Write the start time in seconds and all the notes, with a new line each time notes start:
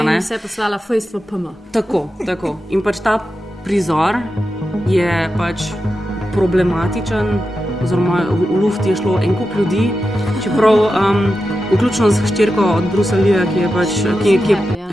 0.43 G#1 G#3
0.60 D#4
0.71 F#5
1.08 A#4 B4
4.37 G#2
4.62 D#3
4.74 G#3
4.86 G#2
5.10 G#2
5.23 G#2
5.35 G#2
5.60 D#3
5.72 G#3
5.84 G#2
6.09 G#2
6.21 G#2
6.33 G#2
6.58 D#3
6.70 G#3
6.82 G#2
7.07 G#2
7.19 G#2
7.31 G#2
7.57 D#3
7.69 B2
7.81 B2
7.93 B2
8.06 D#3
8.18 F#3
8.30 G#1 G#2, low woodblock, shaker
8.43 shaker
8.55 D#3, shaker
8.67 G#3, low woodblock, shaker
8.79 G#2, shaker
8.92 shaker
9.04 G#2, low woodblock, shaker
9.16 G#2, shaker
9.29 G#2, shaker
9.41 low woodblock, shaker
9.53 D#3, shaker
9.65 G#3, shaker
9.78 G#2, low woodblock, shaker
9.90 shaker
10.02 G#2, shaker
10.14 G#2, low woodblock, shaker
10.27 G#2, shaker
10.39 shaker
10.51 D#3, low woodblock, shaker
10.64 G#3, shaker
10.76 G#2, shaker
10.89 low woodblock, shaker
11.01 G#2, shaker
11.13 G#2, shaker
11.25 G#2, low woodblock, shaker
11.38 shaker
11.50 D#3, shaker
11.62 G#3, low woodblock, shaker
11.74 G#2, shaker
11.87 shaker
11.99 G#2, low woodblock, shaker
12.11 G#2, shaker
12.23 G#2, shaker
12.36 low woodblock, shaker
12.48 D#3, shaker
12.60 G#3, shaker
12.72 G#2, low woodblock, shaker
12.85 shaker
12.97 G#2, shaker
13.10 G#2, low woodblock, shaker
13.22 G#2, shaker
13.34 shaker
13.46 D#3, low woodblock, shaker
13.59 G#3, shaker
13.71 G#2, shaker
13.83 low woodblock, shaker
13.96 G#2, shaker
14.08 G#2, shaker
14.20 G#2, low woodblock, shaker
14.32 shaker
14.45 D#3, shaker
14.57 G#3, low woodblock, shaker
14.69 G#2, shaker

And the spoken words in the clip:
in ne. Vse poslala face v PM. Tako, tako. In pač ta prizor je pač problematičen, oziroma v, luft je šlo en kup ljudi, čeprav um, vključno z hčerko od Brusa Lija, ki je pač ki, ki happy, ja.